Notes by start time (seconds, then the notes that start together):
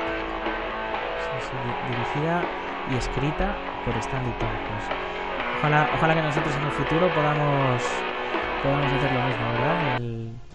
Already playing: E2 A2 E3 A3
0.20 A1, kick, ride
0.42 F#1 A2 E3 A3, ride
0.46 snare
0.66 E3 A3, kick
0.70 ride
0.92 F#1 A2 E3 A3, ride
1.19 ride
1.41 F#1 F#2 C#3 F#3, kick, ride
1.68 F#1, ride
1.81 snare
1.92 F#1 F#2 C#3 F#3, ride
2.18 kick, ride
2.41 F#1 F#2 C#3 F#3, snare, ride
2.66 C#2 C#3 F#3, kick, ride
2.91 F#1 F#2 C#3 F#3, ride
3.17 F#1, ride
3.40 F#1 F#2 C#3 F#3, kick, ride
3.66 F#1, kick, ride
3.79 snare
3.89 C#2 F#2 C#3 F#3, ride
4.16 F#1, kick, ride
4.39 E1 F#2 C#3 F#3, snare, ride
4.64 C#3 F#3, kick, ride
4.89 E1 F#2 C#3 F#3, ride
5.16 ride
5.38 B1 B2 F#3 B3, kick, crash
5.63 B1 F#3 B3, ride
5.76 snare
5.87 B1 B2 F#3 B3, ride
6.12 A1 F#3 B3, kick, ride
6.36 A2 B2 F#3 B3, snare, ride
6.60 A2 F#3 B3, kick, ride
6.84 B1 B2 F#3 B3, ride
7.10 B1 F#3 B3, ride
7.33 B1 B2 F#3 B3, kick, ride
7.58 B1 F#3 B3, ride
7.73 snare
7.82 B1 B2 F#3 B3, ride
8.07 F#1 B3, kick, ride
8.11 F#3
8.31 B1 B2 F#3 B3, snare, ride
8.56 B1 F#3 B3, kick, ride
8.80 B2 F#3 B3, ride
9.04 B1 F#3 B3, ride
9.29 D2 D3 A3 D4, kick, ride
9.54 D2 A3 D4, ride
9.68 snare
9.79 D2 D3 A3 D4, ride